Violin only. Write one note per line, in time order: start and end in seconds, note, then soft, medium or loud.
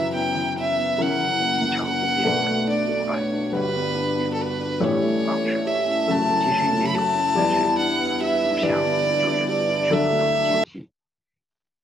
0.00 0.10 E5 medium
0.15 0.53 G5 medium
0.59 1.03 E5 medium
1.02 1.84 F#5 medium
1.85 2.65 F#5 medium
2.70 3.15 D5 medium
3.13 3.54 C#5 medium
3.58 4.30 B4 medium
4.34 4.43 A4 medium
4.41 4.85 B4 medium
4.84 5.68 C#5 medium
5.67 6.13 E5 medium
6.11 6.86 A5 medium
6.87 6.96 B5 medium
6.94 7.78 A5 medium
7.79 8.18 F#5 medium
8.23 8.64 E5 medium
8.63 9.48 D5 medium
9.50 9.95 D5 medium
9.93 10.64 E5 loud